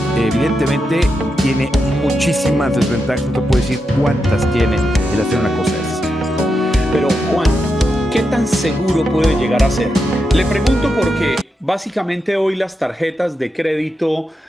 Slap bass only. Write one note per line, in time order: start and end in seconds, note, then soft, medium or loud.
0.00 0.21 C#2 medium
0.31 0.70 C#2 medium
1.02 1.28 C#2 loud
1.38 1.64 C#2 medium
1.74 2.25 C#2 medium
2.45 2.71 C#2 medium
2.81 3.06 C#2 medium
3.17 3.55 C#2 medium
3.88 4.14 C#2 medium
4.24 4.49 C#2 medium
4.59 4.85 C#2 medium
4.95 5.21 D#2 medium
5.31 5.57 D#2 medium
5.67 5.92 D#2 medium
6.03 6.41 D#2 medium
6.74 6.99 D#2 medium
7.10 7.35 D#2 medium
7.45 7.81 D#2 loud
7.81 8.07 C#2 loud
8.17 8.42 C#2 loud
8.53 8.78 C#2 medium
8.89 9.27 C#2 medium
9.60 9.85 C#2 loud
9.95 10.21 C#2 medium
10.31 10.67 C#2 loud
10.67 10.92 G#1 loud
11.03 11.28 G#1 medium
11.38 11.41 G#1 medium